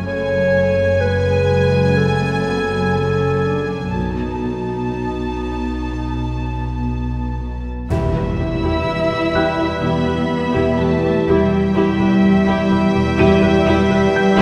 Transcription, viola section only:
0, 0, Header, 1, 2, 480
1, 0, Start_track
1, 0, Tempo, 966184
1, 34, Time_signature, 4, 2, 24, 8
1, 1474, Tempo, 986842
1, 3874, Tempo, 960000
1, 7131, End_track
2, 0, Start_track
2, 0, Title_t, "Viola section"
2, 0, Program_c, 0, 48
2, 29, Note_on_c, 0, 57, 58
2, 497, Note_off_c, 0, 57, 0
2, 505, Note_on_c, 0, 56, 61
2, 986, Note_off_c, 0, 56, 0
2, 986, Note_on_c, 0, 57, 51
2, 1230, Note_off_c, 0, 57, 0
2, 1230, Note_on_c, 0, 59, 50
2, 1473, Note_on_c, 0, 61, 47
2, 1474, Note_off_c, 0, 59, 0
2, 1713, Note_off_c, 0, 61, 0
2, 1714, Note_on_c, 0, 62, 41
2, 1954, Note_off_c, 0, 62, 0
2, 1954, Note_on_c, 0, 63, 40
2, 3635, Note_off_c, 0, 63, 0
2, 3876, Note_on_c, 0, 64, 50
2, 3878, Note_on_c, 0, 67, 52
2, 3990, Note_off_c, 0, 64, 0
2, 3990, Note_off_c, 0, 67, 0
2, 3999, Note_on_c, 0, 71, 33
2, 4000, Note_on_c, 0, 67, 34
2, 4039, Note_off_c, 0, 71, 0
2, 4040, Note_off_c, 0, 67, 0
2, 4119, Note_on_c, 0, 67, 32
2, 4159, Note_off_c, 0, 67, 0
2, 4239, Note_on_c, 0, 64, 40
2, 4239, Note_on_c, 0, 67, 50
2, 4350, Note_off_c, 0, 64, 0
2, 4350, Note_off_c, 0, 67, 0
2, 4359, Note_on_c, 0, 67, 37
2, 4360, Note_on_c, 0, 71, 32
2, 4399, Note_off_c, 0, 67, 0
2, 4400, Note_off_c, 0, 71, 0
2, 4479, Note_on_c, 0, 67, 38
2, 4519, Note_off_c, 0, 67, 0
2, 4597, Note_on_c, 0, 67, 53
2, 4598, Note_on_c, 0, 64, 60
2, 4710, Note_off_c, 0, 64, 0
2, 4710, Note_off_c, 0, 67, 0
2, 4718, Note_on_c, 0, 67, 38
2, 4718, Note_on_c, 0, 71, 41
2, 4758, Note_off_c, 0, 67, 0
2, 4758, Note_off_c, 0, 71, 0
2, 4839, Note_on_c, 0, 64, 47
2, 4839, Note_on_c, 0, 67, 54
2, 4951, Note_off_c, 0, 64, 0
2, 4951, Note_off_c, 0, 67, 0
2, 4961, Note_on_c, 0, 67, 33
2, 4962, Note_on_c, 0, 71, 39
2, 5001, Note_off_c, 0, 67, 0
2, 5002, Note_off_c, 0, 71, 0
2, 5197, Note_on_c, 0, 67, 67
2, 5199, Note_on_c, 0, 64, 56
2, 5311, Note_off_c, 0, 67, 0
2, 5312, Note_off_c, 0, 64, 0
2, 5320, Note_on_c, 0, 67, 49
2, 5321, Note_on_c, 0, 71, 39
2, 5360, Note_off_c, 0, 67, 0
2, 5361, Note_off_c, 0, 71, 0
2, 5439, Note_on_c, 0, 67, 45
2, 5440, Note_off_c, 0, 67, 0
2, 5440, Note_on_c, 0, 67, 50
2, 5480, Note_off_c, 0, 67, 0
2, 5563, Note_on_c, 0, 64, 66
2, 5563, Note_on_c, 0, 67, 62
2, 5674, Note_off_c, 0, 64, 0
2, 5674, Note_off_c, 0, 67, 0
2, 5800, Note_on_c, 0, 67, 76
2, 5801, Note_on_c, 0, 64, 64
2, 5912, Note_off_c, 0, 67, 0
2, 5913, Note_off_c, 0, 64, 0
2, 5921, Note_on_c, 0, 67, 46
2, 5922, Note_on_c, 0, 71, 45
2, 5961, Note_off_c, 0, 67, 0
2, 5962, Note_off_c, 0, 71, 0
2, 6038, Note_on_c, 0, 67, 46
2, 6039, Note_off_c, 0, 67, 0
2, 6039, Note_on_c, 0, 67, 44
2, 6079, Note_off_c, 0, 67, 0
2, 6158, Note_on_c, 0, 64, 65
2, 6160, Note_on_c, 0, 67, 64
2, 6270, Note_off_c, 0, 64, 0
2, 6271, Note_off_c, 0, 67, 0
2, 6277, Note_on_c, 0, 67, 58
2, 6277, Note_on_c, 0, 71, 55
2, 6317, Note_off_c, 0, 67, 0
2, 6317, Note_off_c, 0, 71, 0
2, 6399, Note_on_c, 0, 67, 48
2, 6439, Note_off_c, 0, 67, 0
2, 6514, Note_on_c, 0, 67, 83
2, 6515, Note_on_c, 0, 64, 77
2, 6628, Note_off_c, 0, 67, 0
2, 6629, Note_off_c, 0, 64, 0
2, 6635, Note_on_c, 0, 71, 55
2, 6636, Note_on_c, 0, 67, 56
2, 6675, Note_off_c, 0, 71, 0
2, 6676, Note_off_c, 0, 67, 0
2, 6754, Note_on_c, 0, 64, 82
2, 6755, Note_on_c, 0, 67, 73
2, 6867, Note_off_c, 0, 64, 0
2, 6868, Note_off_c, 0, 67, 0
2, 6874, Note_on_c, 0, 67, 49
2, 6874, Note_on_c, 0, 71, 52
2, 6914, Note_off_c, 0, 67, 0
2, 6914, Note_off_c, 0, 71, 0
2, 7112, Note_on_c, 0, 67, 96
2, 7113, Note_on_c, 0, 64, 91
2, 7131, Note_off_c, 0, 64, 0
2, 7131, Note_off_c, 0, 67, 0
2, 7131, End_track
0, 0, End_of_file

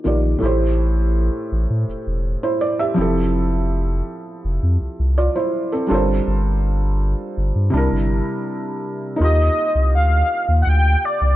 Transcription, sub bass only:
0, 0, Header, 1, 2, 480
1, 0, Start_track
1, 0, Key_signature, -1, "major"
1, 0, Tempo, 731707
1, 274, Time_signature, 4, 2, 24, 8
1, 7451, End_track
2, 0, Start_track
2, 0, Title_t, "Sub bass"
2, 0, Program_c, 0, 38
2, 39, Note_on_c, 0, 34, 82
2, 232, Note_off_c, 0, 34, 0
2, 280, Note_on_c, 0, 33, 113
2, 851, Note_off_c, 0, 33, 0
2, 998, Note_on_c, 0, 33, 89
2, 1094, Note_off_c, 0, 33, 0
2, 1118, Note_on_c, 0, 45, 90
2, 1214, Note_off_c, 0, 45, 0
2, 1238, Note_on_c, 0, 28, 51
2, 1285, Note_off_c, 0, 28, 0
2, 1359, Note_on_c, 0, 28, 81
2, 1551, Note_off_c, 0, 28, 0
2, 1958, Note_on_c, 0, 29, 98
2, 2637, Note_off_c, 0, 29, 0
2, 2918, Note_on_c, 0, 29, 94
2, 3014, Note_off_c, 0, 29, 0
2, 3036, Note_on_c, 0, 41, 94
2, 3133, Note_off_c, 0, 41, 0
2, 3157, Note_on_c, 0, 36, 48
2, 3204, Note_off_c, 0, 36, 0
2, 3277, Note_on_c, 0, 36, 82
2, 3471, Note_off_c, 0, 36, 0
2, 3877, Note_on_c, 0, 31, 94
2, 4070, Note_off_c, 0, 31, 0
2, 4116, Note_on_c, 0, 31, 106
2, 4689, Note_off_c, 0, 31, 0
2, 4838, Note_on_c, 0, 31, 94
2, 4934, Note_off_c, 0, 31, 0
2, 4957, Note_on_c, 0, 43, 91
2, 5053, Note_off_c, 0, 43, 0
2, 5077, Note_on_c, 0, 36, 100
2, 5173, Note_off_c, 0, 36, 0
2, 5198, Note_on_c, 0, 31, 87
2, 5391, Note_off_c, 0, 31, 0
2, 6037, Note_on_c, 0, 39, 119
2, 6231, Note_off_c, 0, 39, 0
2, 6397, Note_on_c, 0, 36, 90
2, 6518, Note_on_c, 0, 38, 88
2, 6528, Note_off_c, 0, 36, 0
2, 6711, Note_off_c, 0, 38, 0
2, 6878, Note_on_c, 0, 39, 99
2, 6974, Note_off_c, 0, 39, 0
2, 6998, Note_on_c, 0, 38, 104
2, 7191, Note_off_c, 0, 38, 0
2, 7357, Note_on_c, 0, 36, 89
2, 7451, Note_off_c, 0, 36, 0
2, 7451, End_track
0, 0, End_of_file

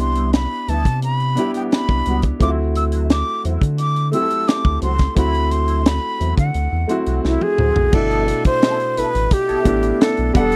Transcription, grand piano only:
0, 0, Header, 1, 2, 480
1, 0, Start_track
1, 0, Key_signature, 1, "major"
1, 0, Tempo, 690449
1, 1673, Time_signature, 4, 2, 24, 8
1, 7341, End_track
2, 0, Start_track
2, 0, Title_t, "Grand piano"
2, 0, Program_c, 0, 0
2, 0, Control_c, 0, 64, 127
2, 0, Note_on_c, 0, 59, 61
2, 0, Note_on_c, 0, 62, 54
2, 0, Note_on_c, 0, 64, 60
2, 0, Note_on_c, 0, 67, 65
2, 477, Note_off_c, 0, 59, 0
2, 481, Note_off_c, 0, 62, 0
2, 484, Note_off_c, 0, 64, 0
2, 488, Note_off_c, 0, 67, 0
2, 942, Note_on_c, 0, 59, 65
2, 949, Note_on_c, 0, 62, 64
2, 958, Note_on_c, 0, 64, 66
2, 965, Note_on_c, 0, 67, 78
2, 1496, Note_off_c, 0, 59, 0
2, 1500, Note_off_c, 0, 62, 0
2, 1504, Note_off_c, 0, 64, 0
2, 1508, Note_off_c, 0, 67, 0
2, 1666, Note_on_c, 0, 57, 68
2, 1675, Note_on_c, 0, 60, 59
2, 1681, Note_on_c, 0, 64, 60
2, 1683, Control_c, 0, 64, 0
2, 1688, Note_on_c, 0, 65, 56
2, 1726, Note_off_c, 0, 65, 0
2, 1734, Note_on_c, 0, 66, 71
2, 1791, Control_c, 0, 64, 127
2, 2401, Note_off_c, 0, 57, 0
2, 2405, Note_off_c, 0, 60, 0
2, 2408, Note_off_c, 0, 64, 0
2, 2435, Note_off_c, 0, 66, 0
2, 2862, Note_on_c, 0, 57, 72
2, 2870, Note_on_c, 0, 60, 59
2, 2878, Note_on_c, 0, 64, 55
2, 2885, Note_on_c, 0, 67, 57
2, 2925, Note_off_c, 0, 67, 0
2, 2931, Note_on_c, 0, 69, 76
2, 3416, Note_off_c, 0, 57, 0
2, 3421, Note_off_c, 0, 60, 0
2, 3424, Note_off_c, 0, 64, 0
2, 3451, Note_off_c, 0, 69, 0
2, 3582, Note_on_c, 0, 57, 63
2, 3591, Note_on_c, 0, 60, 65
2, 3598, Note_on_c, 0, 64, 59
2, 3605, Note_on_c, 0, 66, 75
2, 4319, Note_off_c, 0, 57, 0
2, 4324, Note_off_c, 0, 60, 0
2, 4327, Note_off_c, 0, 64, 0
2, 4331, Note_off_c, 0, 66, 0
2, 4780, Note_on_c, 0, 57, 67
2, 4788, Note_on_c, 0, 60, 69
2, 4796, Note_on_c, 0, 64, 59
2, 4803, Note_on_c, 0, 66, 83
2, 5336, Note_off_c, 0, 57, 0
2, 5340, Note_off_c, 0, 60, 0
2, 5343, Note_off_c, 0, 64, 0
2, 5347, Note_off_c, 0, 66, 0
2, 5505, Note_on_c, 0, 57, 58
2, 5512, Note_on_c, 0, 47, 61
2, 5518, Note_on_c, 0, 62, 64
2, 5522, Control_c, 0, 64, 0
2, 5526, Note_on_c, 0, 64, 73
2, 5654, Control_c, 0, 64, 127
2, 6241, Note_off_c, 0, 57, 0
2, 6244, Note_off_c, 0, 47, 0
2, 6247, Note_off_c, 0, 62, 0
2, 6251, Note_off_c, 0, 64, 0
2, 6700, Note_on_c, 0, 57, 73
2, 6707, Note_on_c, 0, 59, 65
2, 6717, Note_on_c, 0, 62, 69
2, 6724, Note_on_c, 0, 64, 72
2, 7180, Note_off_c, 0, 59, 0
2, 7184, Note_on_c, 0, 55, 81
2, 7187, Note_off_c, 0, 57, 0
2, 7189, Note_off_c, 0, 62, 0
2, 7190, Note_on_c, 0, 59, 81
2, 7199, Note_off_c, 0, 64, 0
2, 7199, Note_on_c, 0, 62, 71
2, 7205, Control_c, 0, 64, 0
2, 7206, Note_on_c, 0, 78, 96
2, 7333, Control_c, 0, 64, 127
2, 7341, Note_off_c, 0, 55, 0
2, 7341, Note_off_c, 0, 59, 0
2, 7341, Note_off_c, 0, 62, 0
2, 7341, Note_off_c, 0, 78, 0
2, 7341, End_track
0, 0, End_of_file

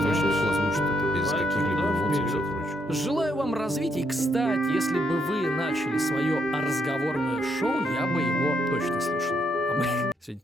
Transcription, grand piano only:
0, 0, Header, 1, 2, 480
1, 0, Start_track
1, 0, Key_signature, -3, "minor"
1, 0, Tempo, 1065719
1, 1773, Time_signature, 4, 2, 24, 8
1, 1773, Tempo, 1015228
1, 2253, Tempo, 978793
1, 3213, Tempo, 953895
1, 4828, End_track
2, 0, Start_track
2, 0, Title_t, "Grand piano"
2, 0, Program_c, 0, 0
2, 0, Control_c, 0, 64, 127
2, 0, Note_on_c, 0, 31, 55
2, 0, Note_on_c, 0, 43, 63
2, 0, Note_on_c, 0, 50, 48
2, 101, Note_on_c, 0, 67, 47
2, 171, Note_off_c, 0, 50, 0
2, 221, Note_on_c, 0, 62, 49
2, 292, Note_off_c, 0, 67, 0
2, 342, Note_on_c, 0, 50, 48
2, 412, Note_off_c, 0, 62, 0
2, 464, Note_on_c, 0, 67, 47
2, 532, Note_off_c, 0, 50, 0
2, 582, Note_on_c, 0, 62, 48
2, 652, Note_off_c, 0, 67, 0
2, 700, Note_on_c, 0, 50, 42
2, 770, Note_off_c, 0, 62, 0
2, 796, Note_off_c, 0, 31, 0
2, 799, Note_off_c, 0, 43, 0
2, 817, Note_on_c, 0, 55, 45
2, 889, Note_off_c, 0, 50, 0
2, 938, Note_on_c, 0, 50, 46
2, 1008, Note_off_c, 0, 55, 0
2, 1056, Note_on_c, 0, 67, 41
2, 1128, Note_off_c, 0, 50, 0
2, 1177, Note_on_c, 0, 62, 40
2, 1247, Note_off_c, 0, 67, 0
2, 1300, Note_on_c, 0, 50, 49
2, 1368, Note_off_c, 0, 62, 0
2, 1422, Note_on_c, 0, 67, 44
2, 1490, Note_off_c, 0, 50, 0
2, 1540, Note_on_c, 0, 62, 43
2, 1612, Note_off_c, 0, 67, 0
2, 1659, Note_on_c, 0, 50, 41
2, 1729, Note_off_c, 0, 62, 0
2, 1774, Note_off_c, 0, 50, 0
2, 1774, Note_on_c, 0, 48, 44
2, 1780, Control_c, 0, 64, 0
2, 1865, Control_c, 0, 64, 127
2, 1892, Note_on_c, 0, 60, 40
2, 2015, Note_on_c, 0, 67, 32
2, 2086, Note_off_c, 0, 60, 0
2, 2132, Note_on_c, 0, 63, 39
2, 2206, Note_off_c, 0, 67, 0
2, 2250, Note_on_c, 0, 67, 44
2, 2324, Note_off_c, 0, 63, 0
2, 2371, Note_on_c, 0, 60, 31
2, 2444, Note_off_c, 0, 67, 0
2, 2494, Note_on_c, 0, 67, 36
2, 2564, Note_off_c, 0, 60, 0
2, 2612, Note_on_c, 0, 63, 37
2, 2685, Note_off_c, 0, 67, 0
2, 2714, Note_off_c, 0, 48, 0
2, 2732, Note_on_c, 0, 51, 38
2, 2804, Note_off_c, 0, 63, 0
2, 2852, Note_on_c, 0, 60, 32
2, 2925, Note_off_c, 0, 51, 0
2, 2976, Note_on_c, 0, 67, 35
2, 3045, Note_off_c, 0, 60, 0
2, 3093, Note_on_c, 0, 63, 34
2, 3166, Note_off_c, 0, 67, 0
2, 3215, Note_on_c, 0, 67, 33
2, 3285, Note_off_c, 0, 63, 0
2, 3336, Note_on_c, 0, 60, 36
2, 3407, Note_off_c, 0, 67, 0
2, 3456, Note_on_c, 0, 67, 34
2, 3527, Note_off_c, 0, 60, 0
2, 3569, Note_on_c, 0, 63, 35
2, 3646, Note_off_c, 0, 67, 0
2, 3690, Note_off_c, 0, 63, 0
2, 3690, Note_on_c, 0, 48, 50
2, 3702, Control_c, 0, 64, 0
2, 3771, Control_c, 0, 64, 127
2, 3813, Note_on_c, 0, 53, 38
2, 3934, Note_on_c, 0, 62, 37
2, 4004, Note_off_c, 0, 53, 0
2, 4057, Note_on_c, 0, 68, 33
2, 4126, Note_off_c, 0, 62, 0
2, 4174, Note_on_c, 0, 65, 44
2, 4249, Note_off_c, 0, 68, 0
2, 4294, Note_on_c, 0, 68, 34
2, 4367, Note_off_c, 0, 65, 0
2, 4415, Note_on_c, 0, 65, 40
2, 4487, Note_off_c, 0, 68, 0
2, 4537, Note_on_c, 0, 68, 34
2, 4606, Note_off_c, 0, 65, 0
2, 4632, Note_off_c, 0, 48, 0
2, 4653, Note_on_c, 0, 47, 49
2, 4655, Note_off_c, 0, 68, 0
2, 4661, Control_c, 0, 64, 0
2, 4739, Control_c, 0, 64, 127
2, 4777, Note_on_c, 0, 55, 35
2, 4828, Note_off_c, 0, 47, 0
2, 4828, Note_off_c, 0, 55, 0
2, 4828, End_track
0, 0, End_of_file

